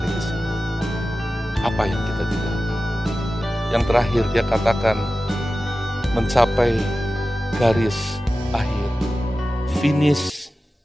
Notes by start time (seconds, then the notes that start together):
Already playing: A1 A2 C#3 G3 A3 E4 A4 F#5
0.07 E3, snare, closed hi-hat
0.45 G3
0.81 C#4 G5, snare, closed hi-hat
1.20 G4
1.56 A1 A2 A5, kick, closed hi-hat
1.93 G3 F#5
2.31 E3, snare, closed hi-hat
2.69 G3
3.06 E5, snare, closed hi-hat
3.43 G4 D5
3.79 G1 G2 D3 B3 G4 B4, kick, closed hi-hat
4.17 B3 E5
4.55 G3, snare, closed hi-hat
4.93 B3
5.29 D4 F#5, snare, closed hi-hat
5.67 G4
6.04 G1 G2 G5, kick, closed hi-hat
6.42 B3
6.78 G3, snare, closed hi-hat
7.16 B3
7.53 D4, snare, closed hi-hat
7.90 G4
8.27 B1 B2 D4 F#4 C#5 B5, kick, crash
8.65 D4
9.01 B3, snare, closed hi-hat
9.39 F#4
9.75 F#2 C#5, snare, closed hi-hat
10.13 F#4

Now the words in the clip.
legacy. Apa yang kita tinggalkan? Yang terakhir dia katakan mencapai garis akhir. Finish